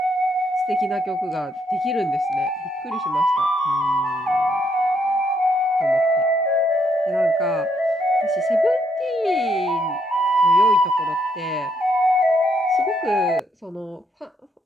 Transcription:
flute
Already playing: F#5
1.67 F#5
2.23 G5
2.47 A5
2.91 C#6
3.12 B5
3.37 D6
3.58 C#6
3.80 B5
4.03 A5
4.26 F#5
4.48 G5
4.73 F#5
4.95 G5
5.37 F#5
5.81 E5
6.46 C#5
6.67 D5
7.12 E5
7.34 D5
7.56 C#5
7.78 E5
8.00 F#5
8.21 D5
8.41 E5
9.25 F#5
9.47 G5
9.67 B5
9.89 A5
10.10 B5
10.97 A5
11.81 F#5
12.22 E5
12.43 G5
12.64 F#5
12.86 A5
13.07 G#5
13.28 E5

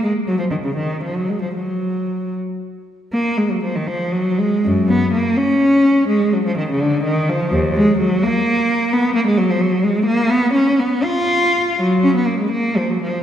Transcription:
cello
0.03 G#3
0.28 F#3
0.39 F3
0.51 D#3
0.64 C#3
0.77 D#3
1.03 F3
1.16 F#3
1.29 G#3
1.42 F3
1.55 F#3
3.13 A#3
3.38 G#3
3.51 F#3
3.64 F3
3.76 D#3
3.87 F3
4.12 F#3
4.38 G#3
4.65 F#2
4.89 B3
5.13 A#3
5.37 C#4
6.09 G#3
6.33 F#3
6.46 F3
6.57 D#3
6.70 C#3
6.82 D3
7.04 D#3
7.29 F3
7.52 D#2
7.75 G#3
8.00 F#3
8.24 A#3
8.93 B3
9.16 A#3
9.27 G#3
9.38 F#3
9.50 F3
9.61 F#3
9.84 G#3
10.06 A#3
10.30 B3
10.54 C#4
10.80 B3
11.04 F4
11.78 F#3
12.04 C#4
12.16 B3
12.27 A#3
12.40 G#3
12.52 A#3
12.77 F3
12.91 F#3
13.04 F3

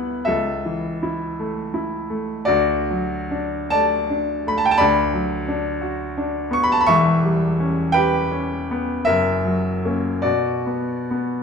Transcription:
grand piano
Already playing: D2 G3 B3 E4 G4 B4 D5 F#5
0.25 C#2 A4 E5
0.65 E3
1.03 E4
1.39 A3
1.74 E4
2.10 A3
2.45 D2 F#4 D5
2.90 F#3
3.31 D4
3.70 A3 D5 A5
4.10 D4
4.47 A3 B5
4.58 A5
4.65 G5
4.71 A5
4.78 D2 D5 B5
5.13 F#3
5.48 D4
5.81 F#4
6.17 D4
6.51 B3 C#6
6.63 B5
6.72 A5
6.81 B5
6.86 E1 E2 E5 C#6
7.24 G3
7.60 C#4
7.92 G4 B4 G5
8.31 C#4
8.71 B3
9.05 F#1 F#2 A#4 E5
9.45 F#3
9.85 A#3 C#4
10.22 B2 F#4 D5
10.66 B3
11.11 B3

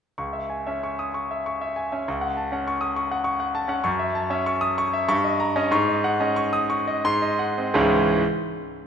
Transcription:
grand piano
0.18 C#2 C#6
0.33 E5
0.50 G#5
0.66 C#4 E5
0.83 C#6
0.99 D#6
1.14 C#6
1.31 E5
1.46 C#6
1.61 E5
1.76 G#5
1.92 C#4 E5
2.08 C#2 C#6
2.21 F#5
2.37 A5
2.52 C#4 F#5
2.67 C#6
2.81 D#6
2.96 C#6
3.11 F#5
3.24 C#6
3.40 F#5
3.55 A5
3.68 C#4 F#5
3.84 F#2 C#6
3.99 E5
4.15 A5
4.30 C#4 E5
4.46 C#6
4.61 D#6
4.78 C#6
4.93 E5
5.08 G2 C#6
5.24 D#5
5.40 A#5
5.56 C#4 D#5
5.71 G#2 C#6
5.88 D#5
6.04 F#5
6.20 C#4 D#5
6.36 C#6
6.53 D#6
6.70 C#6
6.87 D#5
7.05 G#2 C6
7.22 D#5
7.39 F#5
7.58 C4 D#5
7.74 C#2 G#2 E3 G#3 C#4 E4

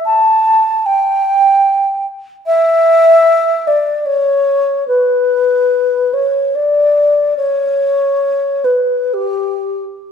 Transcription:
alto flute
0.05 A5
0.86 G5
2.46 E5
3.67 D5
4.06 C#5
4.88 B4
6.13 C#5
6.55 D5
7.37 C#5
8.64 B4
9.14 G4

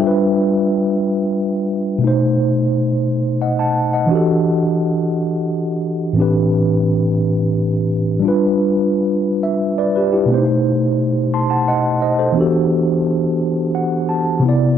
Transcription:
tine electric piano
Already playing: G3 D4 F4 E5 G5
0.01 A4
0.07 B4
1.98 B2 A3
2.04 D#4 C5
3.42 D#5 F#5
3.59 F#5 A5
3.93 D#5 F#5
4.06 E3 D4
4.11 F#4 G4
4.15 A4
6.13 A2 E3 C4
6.18 D4 G4 B4
8.19 G3 D4
8.25 F4 B4
9.43 E5
9.78 B4 D5
9.96 G4 B4
10.12 E4 G4
10.26 B2 A3
10.31 C4 C5
10.38 D#4
11.34 A5 C6
11.50 F#5 A5
11.68 D#5 F#5
12.02 C5 D#5
12.19 A4 C5
12.32 E3 B3 D4
12.37 F#4 G4 A4
13.75 F#5
14.09 A5
14.40 C3 B3
14.45 E4 D5

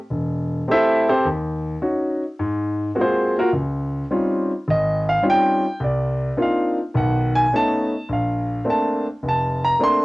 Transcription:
grand piano
0.10 E1
0.68 A3 C4 G4 A4 C5 E5
0.72 E4
1.09 C4 G4 A4 C5
1.25 D#2
1.82 C#4 D#4 F#4
2.39 G#2
2.95 G#3 A#3 C4 F4 F#4
3.01 C4 F#4 G#4 C5
3.39 A#3 F4 F#4 A#4
3.53 C#2
4.11 G3 C4 C#4 D#4 F4
4.68 G#1 D#5
5.09 F5
5.22 G3 C4 C#4 D#4 F4
5.30 G5
5.80 C2 D5
6.37 A#3 C4 D4 D#4 F4
6.42 F5
6.94 B1 D#3 F#5
7.35 G#5
7.53 A3 B3 C#4 D#4 A5
8.09 A#1 F5
8.65 A3 A#3 C4 D4
8.70 A5
9.23 F1
9.29 A5
9.64 A#5
9.79 A3 A#3 C4 D4
9.84 C6

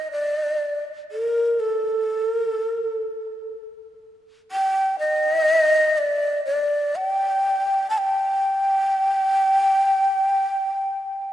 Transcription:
shakuhachi
0.12 D5
1.12 A#4
1.60 A4
2.32 A#4
2.47 A4
2.71 A#4
2.86 A4
4.52 G5
4.99 D#5
5.98 D5
6.46 D5
6.96 G5
7.90 A5
7.98 G5

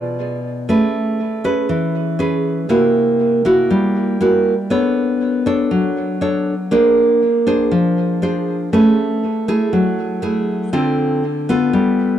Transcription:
nylon-string guitar
Already playing: B2 F4 G#4 D5
0.69 A3 C#4 G#4 B4
1.44 C#4 G#4 B4
1.69 E3
2.19 C#4 G#4 B4
2.69 C3 A#3 E4 F#4
3.45 A#3 E4 F#4
3.70 G3
4.21 A#3 E4 F#4
4.70 B3 D4 A4 C#5
5.46 D4 A4 C#5
5.71 F#3
6.21 D4 A4 C#5
6.71 A#3 D4 G#4 C5
7.47 D4 G#4 C5
7.71 F3
8.22 D4 G#4 C5
8.73 A3 C#4 G#4 B4
9.48 A3 E4 G#4
9.73 F#3
10.22 A3 E4 G#4
10.73 D3 C4 F4 A4
11.49 B3 F4 A4
11.73 G3

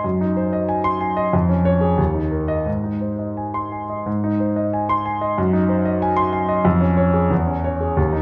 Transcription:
grand piano
0.04 F#2
0.21 D#4
0.37 C5
0.53 D#5
0.69 G#5
0.84 C6
1.01 G#5
1.17 D#5
1.33 F2
1.49 C#4
1.65 C#5
1.81 G#4
1.98 D#2
2.14 D#4
2.32 A#4
2.48 D#5
2.66 G#2
2.84 D#4
3.01 C5
3.19 D#5
3.37 G#5
3.54 C6
3.72 G#5
3.90 D#5
4.06 G#2
4.24 D#4
4.40 C5
4.56 D#5
4.73 G#5
4.89 C6
5.05 G#5
5.21 D#5
5.38 F#2
5.53 D#4
5.69 C5
5.85 D#5
6.02 G#5
6.16 C6
6.33 G#5
6.49 D#5
6.65 F2
6.81 C#4
6.97 C#5
7.14 G#4
7.30 E2
7.47 C#4
7.64 C#5
7.80 G#4
7.97 D#2
8.13 D#4

